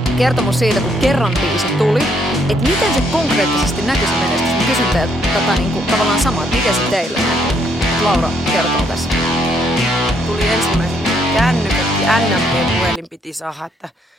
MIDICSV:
0, 0, Header, 1, 6, 480
1, 0, Start_track
1, 0, Key_signature, 1, "minor"
1, 0, Tempo, 647249
1, 43, Time_signature, 4, 2, 24, 8
1, 9608, End_track
2, 0, Start_track
2, 0, Title_t, "Distorted electric guitar"
2, 0, Program_c, 0, 30
2, 43, Note_on_c, 0, 40, 77
2, 46, Note_on_c, 0, 47, 80
2, 260, Note_off_c, 0, 40, 0
2, 261, Note_off_c, 0, 47, 0
2, 286, Note_on_c, 0, 40, 61
2, 290, Note_on_c, 0, 47, 71
2, 501, Note_off_c, 0, 40, 0
2, 503, Note_off_c, 0, 47, 0
2, 524, Note_on_c, 0, 40, 70
2, 526, Note_on_c, 0, 47, 78
2, 740, Note_off_c, 0, 40, 0
2, 741, Note_off_c, 0, 47, 0
2, 767, Note_on_c, 0, 40, 74
2, 770, Note_on_c, 0, 47, 68
2, 982, Note_off_c, 0, 40, 0
2, 984, Note_off_c, 0, 47, 0
2, 1004, Note_on_c, 0, 43, 94
2, 1007, Note_on_c, 0, 50, 95
2, 1007, Note_on_c, 0, 55, 102
2, 1230, Note_off_c, 0, 43, 0
2, 1231, Note_off_c, 0, 50, 0
2, 1232, Note_off_c, 0, 55, 0
2, 1249, Note_on_c, 0, 43, 66
2, 1251, Note_on_c, 0, 50, 78
2, 1463, Note_off_c, 0, 43, 0
2, 1464, Note_off_c, 0, 50, 0
2, 1482, Note_on_c, 0, 42, 81
2, 1484, Note_on_c, 0, 49, 79
2, 1487, Note_on_c, 0, 54, 85
2, 1709, Note_off_c, 0, 42, 0
2, 1710, Note_off_c, 0, 49, 0
2, 1712, Note_off_c, 0, 54, 0
2, 1722, Note_on_c, 0, 42, 65
2, 1726, Note_on_c, 0, 49, 84
2, 1940, Note_off_c, 0, 42, 0
2, 1942, Note_off_c, 0, 49, 0
2, 1968, Note_on_c, 0, 40, 116
2, 2199, Note_off_c, 0, 40, 0
2, 2212, Note_on_c, 0, 40, 78
2, 2400, Note_off_c, 0, 40, 0
2, 2451, Note_on_c, 0, 50, 98
2, 2680, Note_off_c, 0, 50, 0
2, 2693, Note_on_c, 0, 40, 71
2, 2881, Note_off_c, 0, 40, 0
2, 2928, Note_on_c, 0, 40, 110
2, 3399, Note_off_c, 0, 40, 0
2, 3409, Note_on_c, 0, 47, 96
2, 3639, Note_off_c, 0, 47, 0
2, 3649, Note_on_c, 0, 40, 78
2, 3838, Note_off_c, 0, 40, 0
2, 3885, Note_on_c, 0, 40, 110
2, 4117, Note_off_c, 0, 40, 0
2, 4131, Note_on_c, 0, 40, 70
2, 4319, Note_off_c, 0, 40, 0
2, 4368, Note_on_c, 0, 42, 88
2, 4599, Note_off_c, 0, 42, 0
2, 4604, Note_on_c, 0, 40, 70
2, 4795, Note_off_c, 0, 40, 0
2, 4844, Note_on_c, 0, 47, 114
2, 5076, Note_off_c, 0, 47, 0
2, 5314, Note_on_c, 0, 40, 99
2, 5546, Note_off_c, 0, 40, 0
2, 5555, Note_on_c, 0, 40, 77
2, 5751, Note_off_c, 0, 40, 0
2, 5794, Note_on_c, 0, 40, 114
2, 6026, Note_off_c, 0, 40, 0
2, 6035, Note_on_c, 0, 40, 70
2, 6230, Note_off_c, 0, 40, 0
2, 6276, Note_on_c, 0, 50, 90
2, 6512, Note_off_c, 0, 50, 0
2, 6518, Note_on_c, 0, 40, 71
2, 6712, Note_off_c, 0, 40, 0
2, 6751, Note_on_c, 0, 40, 117
2, 7230, Note_off_c, 0, 40, 0
2, 7243, Note_on_c, 0, 47, 96
2, 7476, Note_off_c, 0, 47, 0
2, 7485, Note_on_c, 0, 40, 82
2, 7676, Note_off_c, 0, 40, 0
2, 7725, Note_on_c, 0, 40, 111
2, 7957, Note_off_c, 0, 40, 0
2, 7967, Note_on_c, 0, 40, 68
2, 8157, Note_off_c, 0, 40, 0
2, 8198, Note_on_c, 0, 42, 92
2, 8434, Note_off_c, 0, 42, 0
2, 8444, Note_on_c, 0, 40, 81
2, 8636, Note_off_c, 0, 40, 0
2, 8677, Note_on_c, 0, 43, 117
2, 9154, Note_off_c, 0, 43, 0
2, 9166, Note_on_c, 0, 40, 98
2, 9399, Note_off_c, 0, 40, 0
2, 9410, Note_on_c, 0, 45, 110
2, 9608, Note_off_c, 0, 45, 0
2, 9608, End_track
3, 0, Start_track
3, 0, Title_t, "Picked electric bass"
3, 0, Program_c, 1, 34
3, 42, Note_on_c, 1, 28, 93
3, 387, Note_off_c, 1, 28, 0
3, 522, Note_on_c, 1, 33, 89
3, 867, Note_off_c, 1, 33, 0
3, 1007, Note_on_c, 1, 31, 91
3, 1178, Note_off_c, 1, 31, 0
3, 1246, Note_on_c, 1, 43, 87
3, 1417, Note_off_c, 1, 43, 0
3, 1485, Note_on_c, 1, 30, 88
3, 1829, Note_off_c, 1, 30, 0
3, 1970, Note_on_c, 1, 28, 91
3, 2191, Note_off_c, 1, 28, 0
3, 2208, Note_on_c, 1, 28, 74
3, 2430, Note_off_c, 1, 28, 0
3, 2449, Note_on_c, 1, 38, 103
3, 2670, Note_off_c, 1, 38, 0
3, 2690, Note_on_c, 1, 28, 73
3, 2910, Note_off_c, 1, 28, 0
3, 2929, Note_on_c, 1, 28, 96
3, 3377, Note_off_c, 1, 28, 0
3, 3410, Note_on_c, 1, 35, 92
3, 3630, Note_off_c, 1, 35, 0
3, 3649, Note_on_c, 1, 28, 87
3, 3870, Note_off_c, 1, 28, 0
3, 3888, Note_on_c, 1, 28, 89
3, 4109, Note_off_c, 1, 28, 0
3, 4123, Note_on_c, 1, 28, 82
3, 4346, Note_off_c, 1, 28, 0
3, 4362, Note_on_c, 1, 30, 111
3, 4586, Note_off_c, 1, 30, 0
3, 4604, Note_on_c, 1, 28, 79
3, 4827, Note_off_c, 1, 28, 0
3, 4845, Note_on_c, 1, 35, 101
3, 5067, Note_off_c, 1, 35, 0
3, 5322, Note_on_c, 1, 28, 103
3, 5546, Note_off_c, 1, 28, 0
3, 5561, Note_on_c, 1, 28, 89
3, 5785, Note_off_c, 1, 28, 0
3, 5803, Note_on_c, 1, 28, 96
3, 6026, Note_off_c, 1, 28, 0
3, 6040, Note_on_c, 1, 28, 72
3, 6264, Note_off_c, 1, 28, 0
3, 6290, Note_on_c, 1, 38, 102
3, 6510, Note_off_c, 1, 38, 0
3, 6523, Note_on_c, 1, 28, 82
3, 6746, Note_off_c, 1, 28, 0
3, 6758, Note_on_c, 1, 28, 102
3, 7210, Note_off_c, 1, 28, 0
3, 7248, Note_on_c, 1, 35, 93
3, 7468, Note_off_c, 1, 35, 0
3, 7481, Note_on_c, 1, 28, 93
3, 7705, Note_off_c, 1, 28, 0
3, 7722, Note_on_c, 1, 28, 94
3, 7946, Note_off_c, 1, 28, 0
3, 7961, Note_on_c, 1, 28, 73
3, 8185, Note_off_c, 1, 28, 0
3, 8205, Note_on_c, 1, 30, 105
3, 8427, Note_off_c, 1, 30, 0
3, 8442, Note_on_c, 1, 28, 71
3, 8666, Note_off_c, 1, 28, 0
3, 8684, Note_on_c, 1, 31, 102
3, 9135, Note_off_c, 1, 31, 0
3, 9164, Note_on_c, 1, 28, 92
3, 9388, Note_off_c, 1, 28, 0
3, 9409, Note_on_c, 1, 33, 101
3, 9608, Note_off_c, 1, 33, 0
3, 9608, End_track
4, 0, Start_track
4, 0, Title_t, "Muted distorted electric guitar strokes"
4, 5077, Note_on_c, 9, 29, 65
4, 5151, Note_off_c, 9, 29, 0
4, 9608, End_track
5, 0, Start_track
5, 0, Title_t, "Muted picked electric bass strokes"
5, 5086, Note_on_c, 9, 29, 44
5, 5160, Note_off_c, 9, 29, 0
5, 9608, End_track
6, 0, Start_track
6, 0, Title_t, "Drums"
6, 45, Note_on_c, 9, 36, 111
6, 45, Note_on_c, 9, 51, 87
6, 119, Note_off_c, 9, 36, 0
6, 119, Note_off_c, 9, 51, 0
6, 288, Note_on_c, 9, 51, 64
6, 362, Note_off_c, 9, 51, 0
6, 527, Note_on_c, 9, 51, 98
6, 530, Note_on_c, 9, 38, 105
6, 601, Note_off_c, 9, 51, 0
6, 604, Note_off_c, 9, 38, 0
6, 653, Note_on_c, 9, 38, 35
6, 728, Note_off_c, 9, 38, 0
6, 767, Note_on_c, 9, 36, 95
6, 768, Note_on_c, 9, 51, 67
6, 841, Note_off_c, 9, 36, 0
6, 842, Note_off_c, 9, 51, 0
6, 1006, Note_on_c, 9, 51, 91
6, 1007, Note_on_c, 9, 36, 87
6, 1080, Note_off_c, 9, 51, 0
6, 1081, Note_off_c, 9, 36, 0
6, 1247, Note_on_c, 9, 51, 63
6, 1321, Note_off_c, 9, 51, 0
6, 1485, Note_on_c, 9, 51, 95
6, 1489, Note_on_c, 9, 38, 96
6, 1559, Note_off_c, 9, 51, 0
6, 1563, Note_off_c, 9, 38, 0
6, 1729, Note_on_c, 9, 38, 65
6, 1803, Note_off_c, 9, 38, 0
6, 1848, Note_on_c, 9, 43, 88
6, 1922, Note_off_c, 9, 43, 0
6, 1971, Note_on_c, 9, 36, 102
6, 1972, Note_on_c, 9, 49, 121
6, 1972, Note_on_c, 9, 57, 82
6, 2045, Note_off_c, 9, 36, 0
6, 2046, Note_off_c, 9, 49, 0
6, 2046, Note_off_c, 9, 57, 0
6, 2210, Note_on_c, 9, 36, 99
6, 2214, Note_on_c, 9, 57, 76
6, 2285, Note_off_c, 9, 36, 0
6, 2288, Note_off_c, 9, 57, 0
6, 2449, Note_on_c, 9, 57, 89
6, 2453, Note_on_c, 9, 38, 116
6, 2523, Note_off_c, 9, 57, 0
6, 2527, Note_off_c, 9, 38, 0
6, 2690, Note_on_c, 9, 36, 96
6, 2690, Note_on_c, 9, 57, 71
6, 2764, Note_off_c, 9, 36, 0
6, 2764, Note_off_c, 9, 57, 0
6, 2928, Note_on_c, 9, 57, 88
6, 2929, Note_on_c, 9, 36, 111
6, 3002, Note_off_c, 9, 57, 0
6, 3003, Note_off_c, 9, 36, 0
6, 3170, Note_on_c, 9, 57, 59
6, 3244, Note_off_c, 9, 57, 0
6, 3296, Note_on_c, 9, 38, 38
6, 3370, Note_off_c, 9, 38, 0
6, 3412, Note_on_c, 9, 57, 75
6, 3415, Note_on_c, 9, 38, 108
6, 3486, Note_off_c, 9, 57, 0
6, 3489, Note_off_c, 9, 38, 0
6, 3535, Note_on_c, 9, 38, 35
6, 3609, Note_off_c, 9, 38, 0
6, 3649, Note_on_c, 9, 36, 96
6, 3649, Note_on_c, 9, 57, 59
6, 3723, Note_off_c, 9, 36, 0
6, 3724, Note_off_c, 9, 57, 0
6, 3888, Note_on_c, 9, 36, 101
6, 3890, Note_on_c, 9, 57, 86
6, 3962, Note_off_c, 9, 36, 0
6, 3964, Note_off_c, 9, 57, 0
6, 4127, Note_on_c, 9, 36, 109
6, 4131, Note_on_c, 9, 57, 64
6, 4201, Note_off_c, 9, 36, 0
6, 4205, Note_off_c, 9, 57, 0
6, 4368, Note_on_c, 9, 57, 97
6, 4372, Note_on_c, 9, 38, 114
6, 4442, Note_off_c, 9, 57, 0
6, 4446, Note_off_c, 9, 38, 0
6, 4606, Note_on_c, 9, 36, 98
6, 4610, Note_on_c, 9, 57, 76
6, 4680, Note_off_c, 9, 36, 0
6, 4684, Note_off_c, 9, 57, 0
6, 4846, Note_on_c, 9, 36, 113
6, 4851, Note_on_c, 9, 57, 94
6, 4920, Note_off_c, 9, 36, 0
6, 4925, Note_off_c, 9, 57, 0
6, 5087, Note_on_c, 9, 57, 68
6, 5161, Note_off_c, 9, 57, 0
6, 5210, Note_on_c, 9, 38, 38
6, 5284, Note_off_c, 9, 38, 0
6, 5326, Note_on_c, 9, 57, 87
6, 5329, Note_on_c, 9, 38, 103
6, 5400, Note_off_c, 9, 57, 0
6, 5404, Note_off_c, 9, 38, 0
6, 5450, Note_on_c, 9, 38, 33
6, 5524, Note_off_c, 9, 38, 0
6, 5563, Note_on_c, 9, 36, 102
6, 5565, Note_on_c, 9, 57, 68
6, 5637, Note_off_c, 9, 36, 0
6, 5639, Note_off_c, 9, 57, 0
6, 5801, Note_on_c, 9, 57, 93
6, 5802, Note_on_c, 9, 36, 113
6, 5876, Note_off_c, 9, 36, 0
6, 5876, Note_off_c, 9, 57, 0
6, 6042, Note_on_c, 9, 36, 95
6, 6042, Note_on_c, 9, 57, 74
6, 6116, Note_off_c, 9, 36, 0
6, 6116, Note_off_c, 9, 57, 0
6, 6283, Note_on_c, 9, 57, 92
6, 6286, Note_on_c, 9, 38, 121
6, 6357, Note_off_c, 9, 57, 0
6, 6361, Note_off_c, 9, 38, 0
6, 6521, Note_on_c, 9, 36, 105
6, 6522, Note_on_c, 9, 57, 70
6, 6596, Note_off_c, 9, 36, 0
6, 6596, Note_off_c, 9, 57, 0
6, 6761, Note_on_c, 9, 36, 112
6, 6761, Note_on_c, 9, 57, 89
6, 6835, Note_off_c, 9, 36, 0
6, 6836, Note_off_c, 9, 57, 0
6, 7004, Note_on_c, 9, 57, 64
6, 7078, Note_off_c, 9, 57, 0
6, 7243, Note_on_c, 9, 57, 76
6, 7247, Note_on_c, 9, 38, 100
6, 7317, Note_off_c, 9, 57, 0
6, 7321, Note_off_c, 9, 38, 0
6, 7482, Note_on_c, 9, 36, 89
6, 7482, Note_on_c, 9, 57, 66
6, 7556, Note_off_c, 9, 36, 0
6, 7556, Note_off_c, 9, 57, 0
6, 7723, Note_on_c, 9, 36, 96
6, 7725, Note_on_c, 9, 57, 84
6, 7797, Note_off_c, 9, 36, 0
6, 7799, Note_off_c, 9, 57, 0
6, 7963, Note_on_c, 9, 36, 96
6, 7963, Note_on_c, 9, 57, 68
6, 8037, Note_off_c, 9, 36, 0
6, 8037, Note_off_c, 9, 57, 0
6, 8201, Note_on_c, 9, 57, 77
6, 8205, Note_on_c, 9, 38, 111
6, 8276, Note_off_c, 9, 57, 0
6, 8279, Note_off_c, 9, 38, 0
6, 8444, Note_on_c, 9, 36, 103
6, 8447, Note_on_c, 9, 57, 70
6, 8518, Note_off_c, 9, 36, 0
6, 8521, Note_off_c, 9, 57, 0
6, 8685, Note_on_c, 9, 36, 124
6, 8686, Note_on_c, 9, 57, 93
6, 8759, Note_off_c, 9, 36, 0
6, 8760, Note_off_c, 9, 57, 0
6, 8925, Note_on_c, 9, 57, 71
6, 8999, Note_off_c, 9, 57, 0
6, 9048, Note_on_c, 9, 38, 38
6, 9123, Note_off_c, 9, 38, 0
6, 9173, Note_on_c, 9, 38, 57
6, 9247, Note_off_c, 9, 38, 0
6, 9286, Note_on_c, 9, 48, 69
6, 9360, Note_off_c, 9, 48, 0
6, 9405, Note_on_c, 9, 45, 105
6, 9479, Note_off_c, 9, 45, 0
6, 9528, Note_on_c, 9, 43, 102
6, 9602, Note_off_c, 9, 43, 0
6, 9608, End_track
0, 0, End_of_file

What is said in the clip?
kertomus siitä, kun kerran biisi tuli, että miten se konkreettisesti näkyy se menestys. Mä kysyn teiltä tätä niin kuin, tavallaan samaa, että miten se teillä näkyy. Että Laura kertoo tässä. Tuli ensimmäiset kännykätkin, NMT-puhelin piti saada, että,